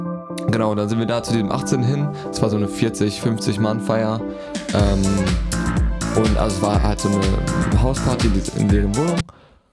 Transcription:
0.00 0.61 C5 medium
0.00 4.27 E5 medium
0.00 4.26 D6 medium
0.05 0.13 F3 medium
0.05 0.13 D4 medium
0.05 0.13 E4 medium
0.05 0.13 C5 medium
0.29 0.63 F3 medium
0.29 0.63 D4 medium
0.29 0.63 E4 medium
0.29 0.64 C5 medium
0.65 4.27 G4 medium
1.27 1.59 G3 medium
1.27 1.59 D4 medium
1.27 1.60 E4 medium
1.27 1.60 B4 medium
1.62 1.97 G3 medium
1.62 1.97 D4 medium
1.62 1.97 E4 medium
1.62 1.97 B4 medium
2.00 2.08 G3 medium
2.00 2.08 D4 medium
2.00 2.08 E4 medium
2.00 2.09 B4 medium
2.24 3.18 G3 medium
2.24 3.19 D4 medium
2.24 3.19 E4 medium
2.24 3.19 B4 medium
3.22 3.54 G3 medium
3.22 3.55 D4 medium
3.22 3.55 E4 medium
3.22 3.55 B4 medium
3.57 3.92 G3 medium
3.57 3.92 D4 medium
3.57 3.92 E4 medium
3.57 3.92 B4 medium
3.82 swell medium
3.95 4.03 G3 medium
3.95 4.03 D4 medium
3.95 4.04 E4 medium
3.95 4.04 B4 medium
4.19 4.30 G3 medium
4.19 4.30 D4 medium
4.19 4.31 E4 medium
4.19 4.31 B4 medium
4.55 snare medium
4.69 snare medium
4.79 4.90 D2 loud
4.79 5.12 F3 loud
4.79 5.12 D4 medium
4.79 5.12 E4 medium
4.79 8.41 E4 medium
4.79 6.72 C5 medium
4.79 5.12 C5 loud
4.79 kick loud
4.79 closed hi-hat medium
4.79 crash loud
4.79 impact medium
4.79 shaker soft
5.04 5.15 A3 medium
5.04 5.15 A4 medium
5.04 open hi-hat loud
5.04 shaker medium
5.17 5.50 F3 medium
5.17 5.50 D4 medium
5.17 5.36 D4 medium
5.17 5.50 E4 medium
5.17 5.50 C5 medium
5.17 5.36 D5 medium
5.17 closed hi-hat medium
5.17 shaker soft
5.28 kick loud
5.28 clap loud
5.28 closed hi-hat medium
5.28 shaker soft
5.52 5.63 A1 medium
5.52 5.87 F3 medium
5.52 5.87 D4 medium
5.52 5.87 E4 medium
5.52 5.87 C5 loud
5.52 open hi-hat loud
5.52 shaker medium
5.66 5.74 A1 medium
5.66 closed hi-hat medium
5.66 shaker soft
5.77 kick loud
5.77 closed hi-hat medium
5.77 shaker soft
5.90 5.98 F3 medium
5.90 5.99 D4 medium
5.90 5.99 E4 medium
5.90 5.99 C5 medium
6.01 6.16 A1 loud
6.01 6.70 D4 medium
6.01 6.70 D5 medium
6.01 open hi-hat loud
6.01 shaker medium
6.14 6.23 B2 loud
6.14 7.09 F3 medium
6.14 7.09 D4 medium
6.14 7.09 E4 medium
6.14 7.10 C5 loud
6.14 closed hi-hat medium
6.14 shaker soft
6.25 6.36 A1 medium
6.25 kick loud
6.25 clap loud
6.25 closed hi-hat medium
6.25 shaker soft
6.39 closed hi-hat soft
6.50 open hi-hat loud
6.50 shaker medium
6.64 closed hi-hat medium
6.64 shaker soft
6.74 6.85 D2 medium
6.74 8.43 D5 medium
6.74 kick loud
6.74 closed hi-hat medium
6.74 shaker soft
6.99 7.68 C4 medium
6.99 7.68 C5 loud
6.99 open hi-hat loud
6.99 shaker medium
7.12 7.45 F3 medium
7.12 7.45 D4 medium
7.12 7.45 E4 medium
7.12 7.45 C5 medium
7.12 closed hi-hat medium
7.12 shaker soft
7.23 kick loud
7.23 clap loud
7.23 closed hi-hat medium
7.23 shaker soft
7.47 7.58 A1 loud
7.47 7.82 F3 medium
7.47 7.82 D4 medium
7.47 7.82 E4 medium
7.47 7.83 C5 medium
7.47 open hi-hat loud
7.47 shaker medium
7.61 7.69 A1 medium
7.61 closed hi-hat medium
7.61 shaker soft
7.72 7.83 A1 medium
7.72 kick loud
7.72 closed hi-hat medium
7.72 shaker soft
7.85 7.94 F3 medium
7.85 7.94 D4 medium
7.85 7.94 E4 medium
7.85 7.94 C5 medium
7.85 muted slap bass stroke soft
7.96 8.11 A1 loud
7.96 open hi-hat loud
7.96 shaker medium
8.09 8.18 B2 loud
8.09 8.43 F3 medium
8.09 8.44 D4 medium
8.09 8.44 E4 medium
8.09 8.44 C5 medium
8.09 closed hi-hat medium
8.09 shaker soft
8.20 8.31 A1 medium
8.20 kick loud
8.20 clap loud
8.20 closed hi-hat medium
8.20 shaker soft
8.35 closed hi-hat soft
8.45 9.21 D4 medium
8.45 9.21 G4 medium
8.45 9.21 E5 medium
8.45 open hi-hat loud
8.45 shaker medium
8.59 closed hi-hat medium
8.59 shaker soft
8.69 8.80 E2 loud
8.69 kick loud
8.69 closed hi-hat medium
8.69 shaker soft
8.94 9.05 A3 medium
8.94 9.05 A4 medium
8.94 open hi-hat loud
8.94 shaker medium
9.07 9.21 G3 medium
9.07 9.21 D4 medium
9.07 9.21 E4 medium
9.07 9.21 B4 medium
9.07 9.21 D5 medium
9.07 closed hi-hat medium
9.07 shaker soft

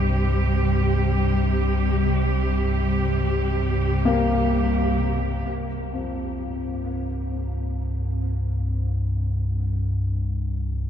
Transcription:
0.00 5.45 C2 medium
0.00 5.45 G2 medium
0.00 5.47 C3 medium
0.00 5.46 G3 medium
0.00 5.47 G4 medium
4.05 9.62 A#3 medium
5.47 10.90 C2 medium
5.47 10.90 G2 medium
5.93 10.90 F2 soft

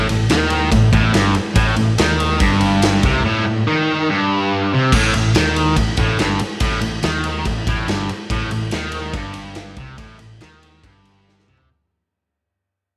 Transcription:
0.09 0.29 A1 medium
0.09 0.26 A2 medium
0.09 ride medium
0.29 0.69 D#2 medium
0.29 0.71 D#3 loud
0.29 snare loud
0.29 ride medium
0.50 ride medium
0.72 0.91 A1 medium
0.72 0.88 A2 medium
0.72 kick medium
0.72 ride medium
0.93 1.12 A1 medium
0.93 1.13 A2 loud
0.93 kick loud
0.93 ride medium
1.13 1.34 G1 medium
1.13 1.34 G2 loud
1.13 snare loud
1.13 ride medium
1.35 muted distorted electric guitar stroke medium
1.35 muted picked electric bass stroke soft
1.35 ride medium
1.55 1.75 A1 medium
1.55 1.76 A2 loud
1.55 kick loud
1.55 ride loud
1.76 1.97 A1 medium
1.76 1.94 A2 medium
1.76 ride medium
1.98 2.38 D#2 medium
1.98 2.39 D#3 loud
1.98 snare loud
1.98 ride loud
2.20 ride medium
2.40 2.99 G1 medium
2.40 3.02 G2 loud
2.40 kick loud
2.40 ride medium
2.61 ride medium
2.82 snare loud
2.82 ride loud
3.03 3.23 C2 loud
3.03 3.24 C3 loud
3.03 kick medium
3.03 ride medium
3.25 3.45 A2 loud
3.46 3.63 A2 medium
3.67 4.08 D#3 loud
4.09 4.71 G2 medium
4.73 4.92 C3 medium
4.92 5.12 A1 loud
4.92 5.14 A2 loud
4.92 kick loud
4.92 crash loud
5.14 5.34 A1 medium
5.14 5.31 A2 medium
5.14 ride medium
5.35 5.74 D#2 medium
5.35 5.77 D#3 loud
5.35 snare loud
5.35 ride loud
5.56 ride medium
5.76 5.96 A1 medium
5.76 5.94 A2 medium
5.76 kick medium
5.76 ride loud
5.97 6.17 A1 medium
5.97 6.19 A2 loud
5.97 kick loud
5.97 ride medium
6.18 6.39 G1 medium
6.18 6.39 G2 loud
6.18 snare loud
6.18 ride loud
6.39 muted distorted electric guitar stroke medium
6.39 muted picked electric bass stroke soft
6.39 ride medium
6.60 6.81 A1 medium
6.60 6.80 A2 loud
6.60 kick loud
6.60 ride loud
6.81 7.02 A1 medium
6.81 6.99 A2 medium
6.81 ride medium
7.03 7.43 D#2 medium
7.03 7.45 D#3 loud
7.03 snare loud
7.03 ride loud
7.24 ride medium
7.45 7.65 A1 medium
7.45 7.63 A2 medium
7.45 kick medium
7.45 ride loud
7.67 7.87 A1 loud
7.67 7.88 A2 loud
7.67 kick loud
7.67 ride medium
7.88 8.08 G1 loud
7.88 8.08 G2 loud
7.88 snare loud
7.88 ride medium
8.09 muted distorted electric guitar stroke medium
8.09 muted picked electric bass stroke soft
8.09 ride medium
8.30 8.50 A1 medium
8.30 8.51 A2 loud
8.30 kick loud
8.30 ride loud
8.51 8.71 A1 medium
8.51 8.69 A2 medium
8.51 ride medium
8.71 9.12 D#2 medium
8.71 9.14 D#3 loud
8.71 snare loud
8.71 ride loud
8.92 ride medium
9.13 9.73 G1 medium
9.13 9.78 G2 loud
9.13 kick loud
9.13 ride loud
9.34 ride medium
9.55 snare loud
9.55 ride loud
9.76 9.97 C2 loud
9.76 9.98 C3 loud
9.76 kick loud
9.76 ride medium
9.98 10.18 A1 medium
9.98 10.18 A2 loud
9.98 kick loud
9.98 ride loud
10.19 10.41 A1 medium
10.19 10.37 A2 medium
10.19 ride medium
10.41 10.82 D#2 medium
10.41 10.83 D#3 loud
10.41 snare loud
10.41 ride loud
10.63 ride medium
10.83 11.44 G1 medium
10.83 11.47 G2 loud
10.83 kick loud
10.83 ride loud
11.05 ride medium
11.29 snare medium
11.39 snare medium
11.47 11.67 C2 medium
11.47 11.68 C3 loud
11.47 mid tom medium
11.57 floor tom medium

